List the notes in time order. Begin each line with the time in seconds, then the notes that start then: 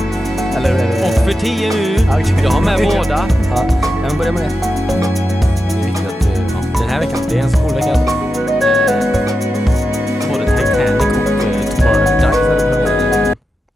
Already playing: F#1 E3 F#3 A3 B3 C#4 E4 F#4 A4
0.11 F#4, open hi-hat, cabasa
0.24 C#4, open hi-hat, cabasa
0.37 A3 F#5, open hi-hat, cabasa
0.51 C#4, open hi-hat, cabasa
0.64 F#2 A3 C#5, open hi-hat, cabasa
0.79 cabasa
0.91 F#3, cabasa
0.95 cabasa
0.98 cabasa
1.01 A3, open hi-hat, cabasa
1.05 cabasa
1.08 cabasa
1.11 cabasa
1.14 E3, kick, open hi-hat, cabasa
1.18 cabasa
1.31 cabasa
1.44 E4, open hi-hat, cabasa
1.57 C#4, open hi-hat, cabasa
1.70 E3, cross-stick, open hi-hat, cabasa
1.84 A4, cabasa
1.97 F#1 F#3, kick, open hi-hat, cabasa
2.10 A3, cabasa
2.23 F#1 F#4, open hi-hat, cabasa
2.35 C#4, open hi-hat, cabasa
2.50 A3 B5, kick, open hi-hat, cabasa
2.63 C#4, open hi-hat, cabasa
2.76 A3 C#5, open hi-hat, cabasa
2.89 cross-stick, cabasa
3.03 F#3, cabasa
3.15 A3, open hi-hat, cabasa
3.28 F#1 E3, kick, open hi-hat, cabasa
3.43 cabasa
3.56 E4 F#5, open hi-hat, cabasa
3.69 C#4, kick, open hi-hat, cabasa
3.82 E3 C#6, cross-stick, open hi-hat, cabasa
3.96 A4
4.09 F#3 G#5, cabasa
4.22 A3, cabasa
4.36 F#4, open hi-hat, cabasa
4.49 C#4, open hi-hat, cabasa
4.62 A3 F#5, open hi-hat, cabasa
4.71 open hi-hat
4.76 C#4, open hi-hat, cabasa
4.80 open hi-hat
4.89 F#2 A3 C#5, open hi-hat, cabasa
5.02 cross-stick, cabasa
5.15 F#3, cabasa
5.29 A3, cabasa
5.41 E3, kick, open hi-hat, cabasa
5.57 cabasa
5.68 E4, open hi-hat, cabasa
5.82 C#4, open hi-hat, cabasa
5.95 E3, cross-stick, open hi-hat, cabasa
6.08 A4, cabasa
6.21 F#1 F#3, kick, open hi-hat, cabasa
6.35 A3, cabasa
6.48 E1 F#4, open hi-hat, cabasa
6.62 C#4, open hi-hat, cabasa
6.74 A4 B5, kick, open hi-hat, cabasa
6.88 A3, open hi-hat, cabasa
7.01 C#4 C#5, open hi-hat, cabasa
7.09 cabasa
7.14 C#4, cross-stick, cabasa
7.23 cabasa
7.28 B1 E4, cabasa
7.41 C#4, open hi-hat, cabasa
7.44 open hi-hat
7.47 open hi-hat
7.50 G#1, kick, open hi-hat
7.54 D#3 G#3, open hi-hat, cabasa
7.57 open hi-hat
7.61 open hi-hat
7.64 F#4, open hi-hat
7.69 cabasa
7.76 B4
7.81 C#4 D#4 F#5, open hi-hat, cabasa
7.94 B3, kick, open hi-hat, cabasa
8.07 D#3 C#6, cross-stick, open hi-hat, cabasa
8.20 G#4
8.34 F#3 B4, cabasa
8.47 G#3 D#5, cabasa
8.60 F#4 C#5, open hi-hat, cabasa
8.74 B3, open hi-hat, cabasa
8.86 G#3 B4 F#5, open hi-hat, cabasa
9.00 B3, open hi-hat, cabasa
9.13 G#2 G#3 C#5, open hi-hat, cabasa
9.27 cross-stick, cabasa
9.40 F#3, cabasa
9.54 G#3, open hi-hat, cabasa
9.66 D#3, kick, open hi-hat, cabasa
9.69 cabasa
9.71 cabasa
9.73 cabasa
9.76 cabasa
9.78 cabasa
9.81 cabasa
9.92 D#4, open hi-hat, cabasa
10.06 B3, open hi-hat, cabasa
10.20 D#3, cross-stick, open hi-hat, cabasa
10.33 G#4, cabasa
10.46 G#1 F#3 G#4, kick, open hi-hat, cabasa
10.57 G#3, cabasa
10.60 C#5, cabasa
10.66 cabasa
10.73 G#1 F#4 B4, open hi-hat, cabasa
10.86 B3, open hi-hat, cabasa
10.99 G#3 G#4 B5, kick, open hi-hat, cabasa
11.13 B3, open hi-hat, cabasa
11.26 G#3 C#5, open hi-hat, cabasa
11.39 cross-stick, cabasa
11.53 F#3, cabasa
11.57 cabasa
11.62 open hi-hat, cabasa
11.66 G#3, cabasa
11.71 cabasa
11.75 G#1 D#3, kick, open hi-hat, cabasa
11.79 C#5, cabasa
11.94 cabasa
12.06 D#4 F#5, open hi-hat, cabasa
12.19 B3, kick, open hi-hat, cabasa
12.32 D#3 B4 C#6, cross-stick, open hi-hat, cabasa
12.45 G#4
12.59 F#3, cabasa
12.72 G#3, cabasa
12.78 G#4
12.85 F#4 G#4, open hi-hat, cabasa
12.98 B3, open hi-hat, cabasa
13.12 G#3 F#5, open hi-hat, cabasa
13.25 B3, open hi-hat, cabasa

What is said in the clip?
Eller är det... Och för 10 nu. Ja, okej. Jag har med båda. Ja. Nej men börja med det. Det är viktigt att, eh, ja, den här veckan, det är en ganska cool vecka alltså. Eh, både Titanic och uh, Tomorrow Never Dies hade premiär den här veckan.